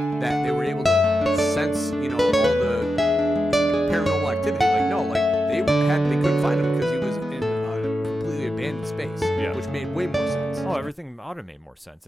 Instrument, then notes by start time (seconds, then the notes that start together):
nylon-string guitar
Already playing: D3 D4 A4 G#5
0.12 A3
0.30 D4 F#5
0.47 A4
0.67 A3
0.86 F#2 E5
1.04 A3
1.21 D4
1.26 C#5
1.38 A4 D5
1.57 D4
1.75 A3
1.93 D4
2.10 A4
2.19 B4
2.29 A3
2.33 C#5
2.44 E2 B4
2.63 G#3
2.82 D4
2.98 G#4 E5
3.19 D4
3.36 G#3
3.53 D4 D5
3.74 G#4
3.90 G#3
4.06 F#2 C#5
4.25 A3
4.44 C#4
4.61 A4 F#5
4.80 C#4
4.98 A3
5.15 C#4 E5
5.34 A4
5.53 A3
5.68 D3 D5
5.88 F#3
6.05 B3
6.24 F#4 C#5
6.43 B4
6.64 F#4
6.82 E3 B4
7.02 G#3
7.22 G#3 B3
7.42 A2 A4
7.84 C#4
8.05 A3
8.24 E3
8.43 A3
8.63 E3
8.83 A3
9.04 E3
9.22 F#2 A4
9.38 C#4
9.54 A3
9.68 C#3
9.84 A3
10.00 C#4
10.14 A3 D5
10.30 C#3
10.57 C#4
10.70 A3
10.83 C#3